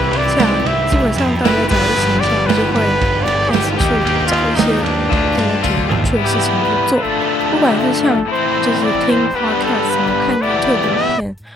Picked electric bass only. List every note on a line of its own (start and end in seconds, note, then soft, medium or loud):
0.11 0.34 C2 medium
0.38 0.61 C2 medium
0.65 0.88 C2 medium
0.92 1.15 C2 loud
1.16 1.40 F2 loud
1.44 1.67 F#1 medium
1.71 1.94 G1 loud
1.96 2.19 G1 loud
2.23 2.46 G1 loud
2.48 2.71 G1 loud
2.73 2.97 G1 medium
3.01 3.24 G1 loud
3.26 3.50 G1 medium
3.53 3.76 G1 medium
3.80 4.03 D#2 loud
4.05 4.29 D#2 medium
4.32 4.55 D#2 loud
4.57 4.81 D#2 medium
4.83 5.07 D#2 medium
5.12 5.35 D2 loud
5.36 5.61 G2 medium
5.65 5.88 D2 medium
5.89 6.13 D#2 medium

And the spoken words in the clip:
下，基本上大家只要一闲下来，就会开始去找一些大家觉得有趣的事情去做，不管是像 就是听 podcast 啊、看 YouTube 影片，